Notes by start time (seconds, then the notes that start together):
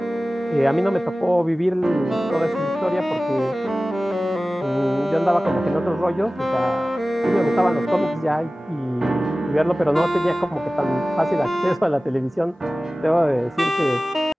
Already playing: A#2 F3 G3 C4 D4 A4
0.00 A#3
1.82 A#2 F3 G3 C4 D4
2.09 A3
2.30 A#3
2.54 C#4
2.75 D4
2.99 D#4
3.19 D4
3.38 C4
3.52 A#3
3.64 G3 A3 D4
3.91 G3
4.11 F#3
4.36 F3
4.61 G3
5.45 F2 F3 G3 C4 D#4
6.38 C4
6.97 A#3
7.24 A#2 B2 F3 G#3 D4
7.86 D4
9.01 D#2 D#3 F3 G3 A3 D4
9.95 F4
10.55 D4
10.80 F3 G3 A3 F4
11.44 F4
12.60 C2 C3 D#3 A#3 D5
13.58 G4
14.14 D#4